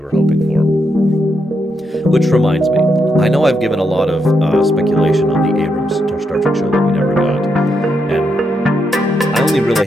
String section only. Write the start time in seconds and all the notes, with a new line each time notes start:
0.12 D#3 G3 A#3 G4
2.05 F#3 B3 F#4
4.25 G#3 C4 G4
6.45 D3 G3 A#3 F4
8.93 D#3 G4